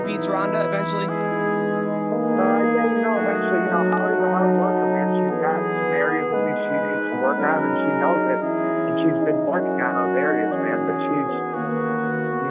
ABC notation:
X:1
M:3/4
L:1/16
Q:1/4=58
K:Elyd
V:1 name="French horn section"
B4 B8 | =A8 B4 | B4 G4 G4 | A4 A4 B4 |]
V:2 name="Cornet"
E4 G3 z G4 | F4 D4 G4 | B4 A4 G3 z | F4 G4 F4 |]
V:3 name="Euphonium"
D3 z D8 | D8 G4 | D8 C4 | F8 F4 |]
V:4 name="Euphonium"
z4 G,4 A,4 | =A,2 F,6 B,4 | G,3 B, C3 D E3 D | C3 D C3 B, A,3 B, |]
V:5 name="Tuba" clef=bass
E,,8- E,,3 z | F,,8 E,,4 | G,,4 F,,4 E,,4 | F,,4 E,,4 D,,4 |]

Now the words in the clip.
beats Ronda eventually? Uh, yeah, you know, eventually, you know, Holly's a hard worker, man. She's got some areas that me- she needs to work on, and she knows it. And she's been working on those areas, man. But she's, you